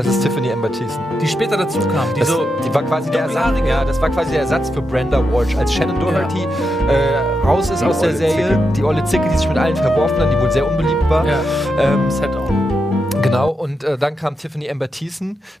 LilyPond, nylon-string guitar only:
\new Staff \with { instrumentName = "Nylon-string guitar" } { \time 4/4 \key g \dorian \tempo 4 = 142 << { <bes f'>4 r8 <bes f' a'>4 <bes f' a'>4. | <f bes d'>4 r8 <e bes d'>4 <e bes d'>4. | <e a c'>4 r8 <e a c'>4 <e a c'>4. | <dis a cis'>4. <dis a cis'>4 <dis a cis'>4 <f d'>8~ |
<f d'>4. <f a d'>4 <f a d'>4. | <ges bes c'>4. <ges bes c'>4 <ges bes c'>4 <f bes d'>8~ | <f bes d'>4. <f bes d'>4 <f bes d'>4. | <g bes e'>4. <g bes e'>4 <g bes e'>4. | } \\ { g2 d2 | g,2 c2 | f,2 c2 | b,2 fis,2 |
bes,2 f,2 | aes,2 ees2 | g,2 d2 | c2 g,2 | } >> }